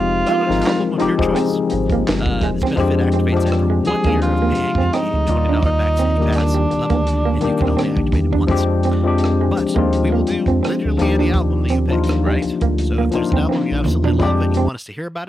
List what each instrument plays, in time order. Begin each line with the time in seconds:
Already playing: analog synth bass F1, tine electric piano F3 G#3 C4 D#4 G4, tenor saxophone F4
0.26 clean electric guitar F4, closed hi-hat
0.46 analog synth bass G#1, tine electric piano F3 G#3 C4 D#4 A#4
0.50 snare
0.61 closed hi-hat
0.66 snare, clap
0.97 analog synth bass F1, tine electric piano F3 G#3 C4 D#4, clean electric guitar D#4, closed hi-hat
1.02 tine electric piano G4
1.17 analog synth bass F1, tine electric piano F3 G#3 C4 D#4, kick
1.22 tine electric piano G#4
1.35 clean electric guitar C4, closed hi-hat
1.70 analog synth bass G#1, muted clean electric guitar stroke, closed hi-hat
1.90 clean electric guitar A#3, kick, closed hi-hat
2.08 analog synth bass G1, muted clean electric guitar stroke, snare, clap, closed hi-hat
2.26 kick
2.41 analog synth bass E1, clean electric guitar G#3, kick, closed hi-hat
2.62 clean electric guitar C4, kick, snare
2.76 analog synth bass F2, tine electric piano F3 G#3 C4 D4, kick, closed hi-hat
2.80 tine electric piano G4
3.12 clean electric guitar C4, closed hi-hat
3.32 tine electric piano F3 G#3 C4 D4, cross-stick
3.36 tine electric piano G4
3.47 closed hi-hat
3.52 cross-stick
3.70 clean electric guitar G#3
3.85 analog synth bass D#2, tenor saxophone G#4, muted clean electric guitar stroke, closed hi-hat
4.03 analog synth bass D#2, tine electric piano F3 G#3 C4 D4, clean electric guitar A#3, kick, closed hi-hat
4.07 tine electric piano G#4
4.22 tenor saxophone F4, closed hi-hat
4.42 clean electric guitar A#3
4.55 analog synth bass F2, muted clean electric guitar stroke, closed hi-hat
4.75 analog synth bass F2, clean electric guitar C4, kick
4.80 cross-stick
4.93 clean electric guitar C4, tenor saxophone D#4, cross-stick, closed hi-hat
5.13 analog synth bass D2
5.27 analog synth bass D#2, tine electric piano D#3 G3 A#3 D5, muted clean electric guitar stroke, closed hi-hat
5.31 tine electric piano F4
5.49 clean electric guitar D4
5.63 analog synth bass D#2, tenor saxophone D#4, kick, closed hi-hat
5.97 clean electric guitar C4, closed hi-hat
6.17 tine electric piano D#3 G3 A#3 D4, cross-stick
6.22 tine electric piano G4
6.33 tenor saxophone D4, closed hi-hat
6.38 cross-stick
6.55 clean electric guitar G3
6.71 analog synth bass D2, muted clean electric guitar stroke, closed hi-hat
6.90 analog synth bass D2, clean electric guitar A#3, kick, closed hi-hat
7.07 closed hi-hat
7.25 clean electric guitar A#3
7.40 analog synth bass D#2, tine electric piano D#3 G3 A#3 D4 G4, muted clean electric guitar stroke, closed hi-hat
7.61 analog synth bass D#2, clean electric guitar C4, kick
7.65 cross-stick
7.77 clean electric guitar C4, cross-stick, closed hi-hat
7.97 analog synth bass A#1, kick
8.12 analog synth bass E2, muted clean electric guitar stroke, kick, closed hi-hat
8.33 clean electric guitar D4, kick
8.47 analog synth bass F2, tine electric piano F3 G#3 C4 D4, kick, closed hi-hat
8.51 tine electric piano G4
8.83 clean electric guitar C4, closed hi-hat
9.03 tine electric piano F3 G#3 C4 D4
9.07 tine electric piano G4
9.18 closed hi-hat
9.24 cross-stick
9.41 clean electric guitar G#3
9.56 analog synth bass D#2, muted clean electric guitar stroke, closed hi-hat
9.74 analog synth bass D#2, tine electric piano F3 G#3 C4 D4, clean electric guitar A#3, kick
9.78 tine electric piano F4
9.93 closed hi-hat
10.12 clean electric guitar A#3
10.27 analog synth bass F2, muted clean electric guitar stroke, closed hi-hat
10.46 analog synth bass F2, clean electric guitar C4, kick, closed hi-hat
10.63 clean electric guitar C4, cross-stick, closed hi-hat
10.85 analog synth bass D2
10.98 analog synth bass D#2, tine electric piano F3 A#3 D4 D#4, muted clean electric guitar stroke, closed hi-hat
11.02 tine electric piano G4
11.19 clean electric guitar D4, cross-stick
11.34 analog synth bass D#2, kick, closed hi-hat
11.69 clean electric guitar C4, closed hi-hat
11.88 tine electric piano F3 A#3 D4 D#4
11.92 tine electric piano F4
12.04 closed hi-hat
12.09 cross-stick
12.27 clean electric guitar G3
12.42 analog synth bass D2, muted clean electric guitar stroke, closed hi-hat
12.61 analog synth bass D2, clean electric guitar A#3, kick, closed hi-hat
12.78 closed hi-hat
12.98 clean electric guitar A#3
13.11 analog synth bass D#2, tine electric piano F3 A#3 D4 D#4, muted clean electric guitar stroke, closed hi-hat
13.15 tine electric piano F4
13.32 analog synth bass D#2, clean electric guitar C4, kick
13.36 cross-stick
13.49 clean electric guitar C4, snare
13.71 analog synth bass A#1
13.84 analog synth bass E2, muted clean electric guitar stroke, mid tom
14.04 clean electric guitar D4, floor tom
14.19 analog synth bass F2, tine electric piano F3 G#3 C4 D4 G4, kick, closed hi-hat
14.54 clean electric guitar C4, closed hi-hat